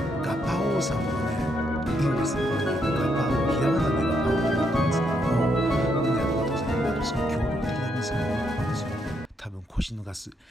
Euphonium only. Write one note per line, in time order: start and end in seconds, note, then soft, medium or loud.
0.17 0.26 D#4 medium
0.25 0.39 E4 medium
0.40 1.49 C#4 medium
1.85 2.08 E4 loud
2.12 2.18 F#4 medium
2.18 2.26 E4 loud
2.35 2.57 G#4 loud
2.60 2.65 G#4 loud
2.65 2.73 F#4 loud
2.82 2.89 E4 loud
2.98 3.33 D#4 loud
3.32 3.46 C#4 loud
3.47 3.54 D#4 loud
3.61 3.78 E4 loud
3.77 4.02 D#4 loud
4.03 4.10 E4 loud
4.09 4.24 D#4 loud
4.25 4.36 G4 loud
4.50 4.54 G4 loud
4.56 4.64 D#4 loud
4.73 4.80 C#4 loud
4.90 5.24 B3 loud
5.22 5.36 C#4 loud
5.37 5.56 B3 loud
5.54 5.71 E4 loud
5.70 5.94 C#4 loud
5.95 6.04 D#4 loud
6.02 6.20 E4 loud
6.19 6.42 C#4 loud
6.45 6.48 B3 loud
6.51 6.58 A3 medium
6.69 6.87 A#3 loud
6.86 6.99 G#3 medium
7.00 7.07 B3 medium
7.16 7.37 A#3 medium
7.42 7.48 G#3 medium
7.48 7.62 G3 medium
7.63 9.25 G#3 medium